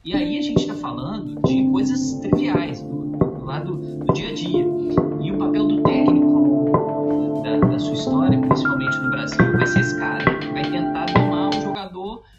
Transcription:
0.12 D4
0.49 closed hi-hat
0.56 cross-stick
0.63 A4
0.92 closed hi-hat
0.97 F5
1.37 closed hi-hat
1.44 C4 E5, cross-stick
1.59 closed hi-hat
1.81 closed hi-hat
2.24 closed hi-hat
2.33 cross-stick
2.55 cross-stick
2.69 closed hi-hat
3.14 closed hi-hat
3.21 cross-stick
3.35 closed hi-hat
3.57 closed hi-hat
4.01 closed hi-hat
4.09 cross-stick
4.46 closed hi-hat
4.54 F4
4.90 closed hi-hat
4.97 cross-stick
5.12 closed hi-hat
5.34 closed hi-hat
5.78 closed hi-hat
5.85 C4 D4, cross-stick
6.00 closed hi-hat
6.08 cross-stick
6.22 closed hi-hat
6.45 closed hi-hat
6.67 closed hi-hat
6.74 D4, cross-stick
6.89 closed hi-hat
7.10 closed hi-hat
7.54 closed hi-hat
7.62 cross-stick, low bongo
7.99 closed hi-hat
8.07 C4
8.29 low bongo
8.43 closed hi-hat
8.51 cross-stick
8.65 F6, closed hi-hat
8.87 F6, closed hi-hat
9.16 G5
9.32 closed hi-hat
9.39 F4 G6, cross-stick, low bongo
9.54 low bongo
9.61 G6, cross-stick
9.76 closed hi-hat, low bongo
10.20 closed hi-hat
10.27 cross-stick
10.41 closed hi-hat
10.64 closed hi-hat
11.08 closed hi-hat
11.15 D4, cross-stick, low bongo
11.52 closed hi-hat

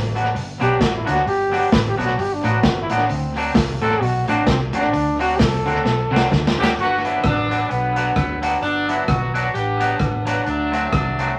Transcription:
Already playing: A1
0.15 F#3 B3 D4 F#4, hi-hat pedal, open hi-hat
0.34 G1 G2, muted clean electric guitar stroke, hi-hat pedal, open hi-hat
0.60 B1 B2 F#3 B3 D4 F#4 G4, hi-hat pedal, open hi-hat
0.79 A1 A2 F#4, muted clean electric guitar stroke, kick, snare, hi-hat pedal, open hi-hat
0.97 E4
1.05 D2 D3 F#3 B3 D4 F#4, hi-hat pedal, open hi-hat
1.11 F#4
1.26 G1 G2 G4, hi-hat pedal, open hi-hat
1.52 F#3 B3 D4 F#4, hi-hat pedal, open hi-hat
1.58 G4
1.72 A1 A2 B4, kick, snare, hi-hat pedal, open hi-hat
1.89 G4
1.97 B1 B2 F#3 B3 D4 F#4, hi-hat pedal, open hi-hat
2.05 F#4
2.17 G1 G2 G4, muted clean electric guitar stroke, hi-hat pedal, open hi-hat
2.34 D4
2.44 A1 A2 F#3 B3 D4 F#4, hi-hat pedal, open hi-hat
2.49 F#4
2.63 G2, muted clean electric guitar stroke, kick, snare, hi-hat pedal, open hi-hat
2.82 E4
2.90 A1 A2 F#3 B3 D4 F#4, hi-hat pedal, open hi-hat
2.96 D4
3.09 D2 D3 C4, hi-hat pedal, open hi-hat
3.36 F#3 C4 D4 F#4, hi-hat pedal, open hi-hat
3.54 C2 C3, kick, snare, hi-hat pedal, open hi-hat
3.82 A1 A2 F#3 C4 D4 F#4 A4, hi-hat pedal, open hi-hat
4.01 B1 B2 F#4, muted clean electric guitar stroke, hi-hat pedal, open hi-hat
4.28 A2 F#3 C4 D4 F#4, hi-hat pedal, open hi-hat
4.46 C2 C3 C4, muted clean electric guitar stroke, kick, snare, hi-hat pedal, open hi-hat
4.73 A1 A2 F#3 C4 D4 F#4, hi-hat pedal, open hi-hat
4.93 D2 D3, hi-hat pedal, open hi-hat
5.19 F#3 C4 D4 F#4, hi-hat pedal, open hi-hat
5.39 C2 C3 A4, kick, snare, hi-hat pedal, open hi-hat
5.66 D2 D3 F#3 C4 D4 F#4, hi-hat pedal, open hi-hat
5.85 B1 B2, muted clean electric guitar stroke, snare
6.11 C2 C3 F#3 C4 D4 F#4
6.16 snare
6.31 D2 D3, muted clean electric guitar stroke, kick, snare
6.47 snare
6.58 D2 D3 F#3 C4 D4 F#4 G4
6.64 snare
6.78 G1 B3 D4 F#4, closed hi-hat
7.05 F#3 B3 D4 E4 F#4, closed hi-hat
7.24 A1 D4, kick, cross-stick, closed hi-hat
7.28 F#3 B3
7.50 F#3 B3 D4 F#4, closed hi-hat
7.70 B1 D3 F#3 B3, closed hi-hat
7.96 F#3 B3 D4 F#4, closed hi-hat
8.15 D2 B3, kick, cross-stick, closed hi-hat
8.41 F#3 B3 C4 D4 F#4, closed hi-hat
8.62 G1 F#3 B3 D4, closed hi-hat
8.87 F#3 B3 D4 E4 F#4, closed hi-hat
9.08 B1 F#4, kick, cross-stick, closed hi-hat
9.33 F#3 B3 D4 F#4, closed hi-hat
9.54 A1 B3 D4 G4, closed hi-hat
9.80 F#3 B3 D4 F#4, closed hi-hat
10.00 A1, kick, cross-stick, closed hi-hat
10.26 F#3 B3 D4 F#4, closed hi-hat
10.46 D2 F#3 A3 D4, closed hi-hat
10.72 F#3 A3 C4 D4 F#4, closed hi-hat
10.93 C2 D4, kick, cross-stick, closed hi-hat
11.19 F#3 A3 C4 D4 F#4, closed hi-hat

